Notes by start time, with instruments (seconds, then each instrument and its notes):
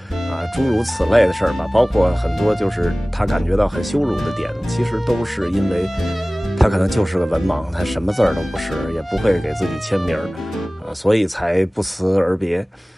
0.10 upright bass F2, steel-string acoustic guitar F3 C4 D4 A4, violin E5
0.41 violin F5
0.54 upright bass E2, steel-string acoustic guitar F3 C4 D4 A4, violin G5
0.88 violin A5
1.00 upright bass D2, steel-string acoustic guitar F3 C4 D4 A4
1.45 upright bass C2, steel-string acoustic guitar F3 C4 D4 A4
1.78 violin D5
1.90 upright bass A#1, steel-string acoustic guitar D3 F3 A#3 D4 A4, violin F5
2.36 upright bass A1, steel-string acoustic guitar D3 F3 A#3 D4 A4
2.81 upright bass E1, steel-string acoustic guitar D3 F3 A#3 D4 A4
3.27 upright bass F1, steel-string acoustic guitar D3 F3 A#3 D4 A4
3.72 upright bass G1, steel-string acoustic guitar D3 F3 A#3 D4 G4, violin C5
4.04 violin D5
4.17 upright bass A1, steel-string acoustic guitar D3 F3 A#3 D4 G4
4.49 violin C5
4.62 upright bass A#1, steel-string acoustic guitar D3 F3 A#3 D4 G4
4.66 violin A#4
5.07 upright bass D2, steel-string acoustic guitar D3 F3 A#3 D4 G4
5.41 violin D5
5.52 upright bass C2, steel-string acoustic guitar C3 G3 C4 E4 G4
5.57 violin E5
5.97 upright bass E2, steel-string acoustic guitar C3 G3 C4 E4 G4, clarinet A4
6.27 clarinet G4
6.42 upright bass G2, steel-string acoustic guitar C3 G3 C4 E4 G4
6.87 upright bass E2, steel-string acoustic guitar C3 G3 C4 E4 G4, clarinet A#4
7.16 clarinet C5
7.32 upright bass C2, steel-string acoustic guitar C3 G3 B3 E4 G4
7.79 steel-string acoustic guitar C3 G3 B3 E4 G4
8.10 violin F#5
8.23 upright bass G1, steel-string acoustic guitar C3 G3 B3 E4 G4, violin G5
8.55 steel-string acoustic guitar B3 E4 G4, violin E5
8.72 steel-string acoustic guitar C3 G3 B3 E4 G4, violin D5
9.02 violin F5
9.14 upright bass A1, steel-string acoustic guitar C#3 E3 G3 A3 C#4 E4 A4, violin G5
9.18 steel-string acoustic guitar G4
9.47 violin F5
9.61 steel-string acoustic guitar C#3 E3 G3 A3 C#4 E4 G4 A4, violin D#5
9.92 violin D5
10.06 upright bass E2, steel-string acoustic guitar C#3 E3 G3 A3 C#4 E4 G4 A4, violin C#5
10.37 steel-string acoustic guitar A3 C#4 G4, violin E4
10.52 steel-string acoustic guitar C#3 E3 G3 A3 C#4 E4 G4 A4, violin G4
10.82 violin B4